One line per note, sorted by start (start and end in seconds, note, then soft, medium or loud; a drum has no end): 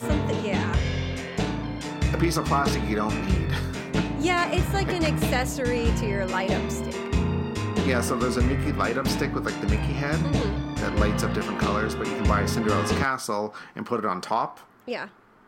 0.00 0.45 D4 medium
0.00 0.45 E4 medium
0.00 0.46 A#4 medium
0.10 0.36 G2 medium
0.10 0.49 C3 medium
0.10 0.50 A3 medium
0.10 kick medium
0.10 snare medium
0.32 snare medium
0.53 0.66 G2 medium
0.53 0.73 C3 medium
0.53 0.73 A3 medium
0.53 snare loud
0.73 1.13 F1 medium
0.73 1.13 F2 medium
0.73 1.13 C3 medium
0.73 kick loud
0.73 snare soft
0.73 crash medium
0.78 0.96 C5 loud
0.98 1.38 C5 medium
1.16 1.37 F2 medium
1.16 1.37 C3 medium
1.16 closed hi-hat medium
1.37 1.77 A1 medium
1.37 1.78 F2 medium
1.37 1.78 D3 medium
1.37 1.61 D5 medium
1.37 snare loud
1.37 closed hi-hat medium
1.63 1.82 C5 medium
1.81 2.01 F2 medium
1.81 2.01 D3 medium
1.81 closed hi-hat medium
1.85 3.71 A4 medium
2.02 2.28 C2 medium
2.02 2.42 F2 medium
2.02 2.42 D#3 medium
2.02 kick loud
2.02 closed hi-hat medium
2.45 2.59 D#2 medium
2.45 2.65 F2 medium
2.45 2.65 D#3 medium
2.45 closed hi-hat medium
2.65 2.92 C2 medium
2.65 3.05 F2 medium
2.65 3.06 D3 medium
2.65 snare loud
2.65 closed hi-hat medium
3.09 3.22 A1 medium
3.09 3.29 F2 medium
3.09 3.29 D3 medium
3.09 3.28 G3 medium
3.09 3.28 A3 medium
3.09 3.29 C4 medium
3.09 3.29 D#4 medium
3.09 closed hi-hat medium
3.29 3.69 F1 medium
3.29 3.70 F2 medium
3.29 3.70 C3 medium
3.29 kick loud
3.29 closed hi-hat medium
3.73 3.93 F2 medium
3.73 3.93 C3 medium
3.73 snare soft
3.73 closed hi-hat medium
3.93 4.33 A1 medium
3.93 4.33 F2 medium
3.93 4.34 D3 medium
3.93 snare loud
3.93 closed hi-hat medium
4.37 4.56 F2 medium
4.37 4.57 D3 medium
4.37 5.18 G3 medium
4.37 5.18 A3 medium
4.37 5.18 C4 medium
4.37 5.19 D#4 medium
4.37 closed hi-hat medium
4.58 4.84 C2 medium
4.58 4.97 F2 medium
4.58 4.97 D#3 medium
4.58 kick loud
4.58 closed hi-hat medium
5.01 5.14 D#2 medium
5.01 5.20 F2 medium
5.01 5.20 D#3 medium
5.01 closed hi-hat medium
5.21 5.48 C2 medium
5.21 5.61 F2 medium
5.21 5.61 D3 medium
5.21 snare loud
5.21 closed hi-hat medium
5.65 5.78 A1 medium
5.65 5.84 F2 medium
5.65 5.84 D3 medium
5.65 closed hi-hat medium
5.85 6.24 A#1 medium
5.85 6.25 A#2 medium
5.85 6.25 F3 medium
5.85 6.08 C5 loud
5.85 kick loud
5.85 snare soft
5.85 closed hi-hat medium
6.10 6.50 C5 medium
6.28 6.48 A#2 medium
6.28 6.48 F3 medium
6.28 closed hi-hat medium
6.48 6.89 D2 medium
6.48 6.89 A#2 medium
6.48 6.89 G3 medium
6.48 snare loud
6.48 closed hi-hat medium
6.53 6.72 D5 medium
6.74 6.93 C5 medium
6.91 7.11 A#2 medium
6.91 7.12 G3 medium
6.91 8.39 A#4 medium
6.91 closed hi-hat medium
7.13 7.39 F2 medium
7.13 7.52 A#2 medium
7.13 7.52 G#3 medium
7.13 kick loud
7.13 closed hi-hat medium
7.55 7.69 G#2 medium
7.55 7.75 A#2 medium
7.55 7.75 G#3 medium
7.55 closed hi-hat medium
7.76 8.04 F2 medium
7.76 8.16 A#2 medium
7.76 8.16 F3 medium
7.76 8.17 G3 medium
7.76 8.16 G#3 medium
7.76 8.17 C4 medium
7.76 8.17 D4 medium
7.76 snare loud
7.76 closed hi-hat medium
8.20 8.33 D2 medium
8.20 8.40 A#2 medium
8.20 8.40 G3 medium
8.20 closed hi-hat medium
8.40 8.79 F1 medium
8.40 8.80 F2 medium
8.40 8.81 C3 medium
8.40 8.81 G3 medium
8.40 8.81 A3 medium
8.40 8.81 C4 medium
8.40 8.81 D#4 medium
8.40 kick loud
8.40 closed hi-hat medium
8.84 9.03 F2 medium
8.84 9.04 C3 medium
8.84 snare soft
8.84 closed hi-hat medium
9.05 9.44 A1 medium
9.05 9.45 F2 medium
9.05 9.45 D3 medium
9.05 snare loud
9.05 closed hi-hat medium
9.46 9.68 F2 medium
9.46 9.68 D3 medium
9.46 9.51 E5 medium
9.46 closed hi-hat medium
9.51 9.70 F5 loud
9.68 9.95 C2 medium
9.68 10.09 F2 medium
9.68 10.09 D#3 medium
9.68 9.91 G5 medium
9.68 kick loud
9.68 closed hi-hat medium
9.93 10.13 F5 medium
10.12 10.25 D#2 medium
10.12 10.32 F2 medium
10.12 10.32 D#3 medium
10.12 10.34 D5 medium
10.12 closed hi-hat medium
10.33 10.59 C2 medium
10.33 10.73 F2 medium
10.33 10.73 D3 medium
10.33 10.55 C5 medium
10.33 kick medium
10.33 snare loud
10.33 closed hi-hat medium
10.56 10.76 D5 medium
10.76 10.89 A1 medium
10.76 10.95 F2 medium
10.76 10.95 D3 medium
10.76 11.57 F3 medium
10.76 11.57 G#3 medium
10.76 11.58 C4 medium
10.76 11.58 D4 medium
10.76 10.98 C5 medium
10.76 closed hi-hat medium
10.96 11.36 A#1 medium
10.96 11.36 A#2 medium
10.96 11.36 F3 medium
10.96 11.36 C4 medium
10.96 11.36 D4 medium
10.96 11.37 G#4 medium
10.96 11.19 B4 loud
10.96 kick loud
10.96 closed hi-hat medium
11.18 11.39 A#4 medium
11.40 11.59 A#2 medium
11.40 11.59 F3 medium
11.40 11.61 G4 medium
11.40 closed hi-hat medium
11.51 12.17 C4 medium
11.51 12.17 D4 medium
11.51 12.18 G#4 medium
11.61 12.00 D2 medium
11.61 12.00 A#2 medium
11.61 12.00 G3 medium
11.61 12.86 F4 medium
11.61 snare loud
11.61 closed hi-hat medium
12.04 12.23 A#2 medium
12.04 12.85 F3 medium
12.04 12.23 G3 medium
12.04 12.86 G#3 medium
12.04 12.86 C4 medium
12.04 12.86 D4 medium
12.04 closed hi-hat medium
12.25 12.51 F2 medium
12.25 12.64 A#2 medium
12.25 12.64 G#3 medium
12.25 kick loud
12.25 closed hi-hat medium
12.68 12.81 G#2 medium
12.68 12.87 A#2 medium
12.68 12.87 G#3 medium
12.68 13.04 C4 medium
12.68 13.04 D4 medium
12.68 13.04 G#4 loud
12.68 closed hi-hat medium
12.89 13.04 F2 medium
12.89 13.04 A#2 medium
12.89 13.04 G3 medium
12.89 snare loud
12.89 closed hi-hat medium